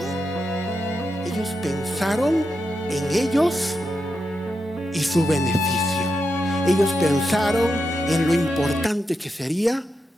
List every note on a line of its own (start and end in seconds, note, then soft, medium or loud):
0.00 0.37 C#3 soft
0.00 1.34 B4 soft
0.05 4.82 F#2 soft
0.05 1.35 F5 medium
0.36 0.69 F#3 soft
0.67 1.02 A3 soft
1.01 1.34 C#4 soft
1.33 1.65 A3 soft
1.33 4.86 A4 soft
1.33 4.47 F#5 soft
1.63 1.96 F#3 soft
1.95 2.27 C#3 soft
2.26 2.58 F#3 soft
2.59 2.90 A3 soft
2.89 3.21 C#4 soft
3.20 3.53 A3 soft
3.52 3.84 F#3 soft
3.83 4.15 C#3 soft
4.14 4.47 F#3 soft
4.46 4.78 A3 soft
4.76 5.07 C#4 soft
5.07 6.09 F#2 medium
5.07 6.23 A5 medium
5.65 6.77 C#4 soft
5.65 6.78 C#5 soft
6.22 7.23 F#2 medium
6.22 7.37 G#5 medium
6.80 7.35 C#4 medium
6.80 7.35 C#5 soft
7.35 8.35 E2 medium
7.35 7.91 C#4 soft
7.35 7.91 C#5 soft
7.35 8.48 F#5 medium
7.92 8.86 C#4 medium
7.92 8.86 C#5 soft
8.47 8.86 E2 medium
8.47 8.86 E5 medium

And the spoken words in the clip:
Ellos pensaron en ellos y su beneficio. Ellos pensaron en lo importante que sería